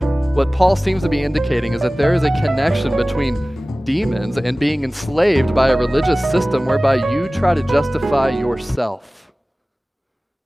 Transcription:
0.00 0.65 C2 loud
0.00 0.50 E3 medium
0.00 0.50 B3 soft
0.00 0.50 D4 medium
0.00 0.86 B4 medium
0.00 shaker medium
0.22 shaker soft
0.34 high conga soft
0.34 shaker soft
0.56 shaker soft
0.67 1.31 G1 medium
0.67 high conga soft
0.67 shaker medium
0.88 high conga medium
0.88 shaker soft
1.01 1.32 E3 medium
1.01 1.32 B3 soft
1.01 1.32 D4 soft
1.01 low conga medium
1.01 shaker soft
1.23 shaker soft
1.34 1.98 B1 medium
1.34 1.78 C5 medium
1.34 shaker medium
1.57 shaker soft
1.68 low conga medium
1.68 shaker soft
1.81 2.01 D5 medium
1.89 high conga medium
1.89 shaker soft
2.01 2.33 C2 medium
2.01 2.23 E5 medium
2.01 shaker medium
2.23 2.45 F#5 medium
2.23 shaker soft
2.34 2.66 G#1 medium
2.34 low conga medium
2.34 shaker soft
2.47 2.67 E5 medium
2.56 shaker soft
2.68 3.31 G1 loud
2.68 3.17 F#3 soft
2.68 3.17 A3 soft
2.68 3.18 B3 medium
2.68 2.92 D5 medium
2.68 shaker medium
2.90 3.14 C#5 medium
2.90 shaker soft
3.02 high conga soft
3.02 shaker soft
3.14 3.45 B4 medium
3.24 shaker medium
3.35 3.98 D2 medium
3.35 high conga soft
3.35 shaker medium
3.56 high conga medium
3.56 shaker soft
3.68 low conga medium
3.68 shaker soft
3.91 shaker soft
4.02 4.54 B1 medium
4.02 4.32 F#3 soft
4.02 4.32 A3 soft
4.02 4.32 B3 soft
4.02 shaker medium
4.24 shaker soft
4.35 low conga medium
4.35 shaker soft
4.57 muted upright bass stroke soft
4.57 high conga medium
4.57 shaker soft
4.68 5.32 G1 medium
4.68 shaker medium
4.90 shaker soft
5.02 low conga medium
5.02 shaker soft
5.22 shaker soft
5.35 5.99 E1 loud
5.35 6.34 F#3 medium
5.35 6.34 G#3 soft
5.35 6.35 D#4 medium
5.35 shaker medium
5.56 shaker soft
5.69 6.03 D#5 loud
5.69 high conga soft
5.69 shaker soft
5.90 shaker soft
6.02 6.65 B1 medium
6.02 6.22 F#5 loud
6.02 high conga soft
6.02 shaker medium
6.22 6.36 D#5 medium
6.22 high conga medium
6.22 shaker soft
6.35 6.65 F#3 soft
6.35 6.65 G#3 soft
6.35 6.66 D#4 soft
6.35 6.70 B4 medium
6.35 low conga medium
6.35 shaker soft
6.58 shaker soft
6.69 7.21 G#1 medium
6.69 7.03 D#5 loud
6.69 shaker medium
6.90 shaker soft
7.01 7.65 C#5 loud
7.01 low conga medium
7.01 shaker soft
7.23 muted upright bass stroke soft
7.23 high conga medium
7.23 shaker soft
7.35 8.02 F#1 medium
7.35 shaker medium
7.56 shaker medium
7.68 8.03 B4 medium
7.68 low conga medium
7.68 shaker medium
7.89 shaker soft
8.02 8.65 E1 loud
8.02 8.76 F#3 medium
8.02 8.76 G#3 medium
8.02 8.76 D#4 medium
8.02 8.24 G#4 medium
8.02 shaker medium
8.23 8.76 F#4 medium
8.23 shaker medium
8.35 high conga soft
8.35 shaker soft
8.56 shaker soft
8.68 8.76 B1 loud
8.68 high conga soft
8.68 shaker medium

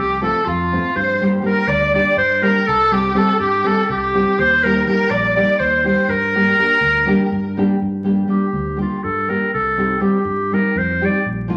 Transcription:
0.00 0.26 C2 medium
0.00 0.21 G4 medium
0.00 0.22 G4 medium
0.21 0.39 F3 medium
0.21 0.39 A3 medium
0.21 0.39 C4 medium
0.21 0.39 F4 medium
0.21 0.47 A4 medium
0.21 0.49 A4 medium
0.45 0.77 F2 medium
0.45 0.98 F4 medium
0.45 0.99 F4 medium
0.72 0.89 F3 medium
0.72 0.89 A3 medium
0.72 0.89 C4 medium
0.72 0.90 F4 medium
0.96 1.39 G2 medium
0.96 1.22 C5 medium
1.21 1.38 G3 medium
1.21 1.38 A#3 medium
1.21 1.38 D4 medium
1.21 1.39 G4 medium
1.42 1.60 G3 medium
1.42 1.60 A#3 medium
1.42 1.61 D4 medium
1.42 1.61 G4 medium
1.42 1.69 A#4 medium
1.47 1.71 A#4 medium
1.67 1.97 D2 medium
1.67 1.94 D5 loud
1.67 1.94 D5 medium
1.93 2.10 G3 medium
1.93 2.11 A#3 medium
1.93 2.11 D4 medium
1.93 2.12 G4 medium
1.93 2.16 D5 medium
1.93 2.17 D5 loud
2.17 2.47 G2 medium
2.17 2.44 C5 loud
2.17 2.47 C5 medium
2.42 2.60 G3 medium
2.42 2.60 A#3 medium
2.42 2.60 D4 medium
2.42 2.60 G4 medium
2.42 2.68 A#4 medium
2.42 2.70 A#4 medium
2.67 3.11 C2 loud
2.67 2.94 A4 loud
2.67 2.95 A4 medium
2.91 3.08 G3 medium
2.91 3.09 C4 medium
2.91 3.09 D#4 medium
2.91 3.19 G4 medium
2.91 3.09 G4 medium
2.91 3.20 G4 medium
3.14 3.31 G3 medium
3.14 3.32 C4 medium
3.14 3.32 D#4 medium
3.14 3.32 G4 medium
3.14 3.39 A4 medium
3.18 3.40 A4 medium
3.39 3.70 G2 medium
3.39 3.68 G4 loud
3.39 3.68 G4 medium
3.64 3.81 G3 medium
3.64 3.81 C4 medium
3.64 3.82 D#4 medium
3.64 3.82 G4 medium
3.64 3.89 A4 medium
3.64 3.90 A4 medium
3.90 4.19 C2 loud
3.90 4.40 G4 medium
3.90 4.41 G4 medium
4.14 4.31 G3 medium
4.14 4.32 C4 medium
4.14 4.32 D#4 medium
4.14 4.32 G4 medium
4.39 4.82 D#2 loud
4.39 4.67 C5 medium
4.39 4.65 C5 loud
4.64 4.81 G3 medium
4.64 4.81 A#3 medium
4.64 4.81 D#4 medium
4.64 4.82 G4 medium
4.64 4.87 A#4 medium
4.64 4.86 A#4 medium
4.87 5.04 G3 medium
4.87 5.04 A#3 medium
4.87 5.04 D#4 medium
4.87 5.05 G4 medium
4.87 5.12 A#4 medium
5.10 5.41 A#1 medium
5.10 5.35 D5 loud
5.10 5.35 D5 medium
5.36 5.53 G3 medium
5.36 5.53 A#3 medium
5.36 5.53 D#4 medium
5.36 5.53 G4 medium
5.36 5.61 D5 medium
5.59 5.90 D#2 medium
5.59 5.86 C5 medium
5.59 5.86 C5 loud
5.84 6.02 G3 medium
5.84 6.02 A#3 medium
5.84 6.03 D#4 medium
5.84 6.03 G4 medium
5.84 6.13 C5 medium
5.84 6.11 C5 medium
6.09 6.52 G2 loud
6.09 7.58 A#4 loud
6.09 7.59 A#4 medium
6.35 6.52 G3 medium
6.35 6.52 A#3 medium
6.35 6.52 D4 medium
6.35 6.52 G4 medium
6.57 6.74 G3 medium
6.57 6.75 A#3 medium
6.57 6.75 D4 medium
6.57 6.75 G4 medium
6.81 7.11 D2 medium
7.06 7.24 G3 medium
7.06 7.24 A#3 medium
7.06 7.24 D4 medium
7.06 7.25 G4 medium
7.32 7.62 G2 medium
7.57 7.74 G3 medium
7.57 7.75 A#3 medium
7.57 7.75 D4 medium
7.57 7.75 G4 medium
7.82 8.25 G2 medium
8.04 8.22 G3 medium
8.04 8.22 A#3 medium
8.04 8.22 D4 medium
8.04 8.23 G4 medium
8.27 8.45 G3 medium
8.27 8.46 A#3 medium
8.27 8.46 D4 medium
8.27 8.46 G4 medium
8.27 8.76 G4 medium
8.53 8.83 D2 medium
8.76 8.95 G3 medium
8.76 8.95 A#3 medium
8.76 8.96 D4 soft
8.76 8.96 G4 medium
8.81 9.05 F4 medium
9.04 9.34 G2 medium
9.04 9.30 A4 medium
9.28 9.46 G3 medium
9.28 9.46 A#3 medium
9.28 9.46 D4 soft
9.28 9.47 G4 medium
9.28 9.53 A#4 medium
9.54 9.97 C2 medium
9.54 10.03 A4 medium
9.77 9.94 G3 medium
9.77 9.95 C4 medium
9.77 9.95 D#4 medium
9.77 9.95 G4 medium
10.00 10.17 G3 medium
10.00 10.18 C4 medium
10.00 10.18 D#4 medium
10.00 10.18 G4 medium
10.00 10.56 G4 medium
10.25 10.55 G2 medium
10.51 10.68 G3 medium
10.51 10.69 C4 medium
10.51 10.69 D#4 medium
10.51 10.70 G4 medium
10.51 10.79 A#4 medium
10.75 11.05 F2 medium
10.75 11.07 C5 medium
11.01 11.18 G3 medium
11.01 11.18 C4 medium
11.01 11.18 D#4 medium
11.01 11.19 G4 medium
11.06 11.27 D5 medium
11.26 11.57 A#1 medium
11.48 11.57 F3 medium
11.48 11.57 A#3 medium
11.48 11.57 D4 medium
11.48 11.57 F4 medium

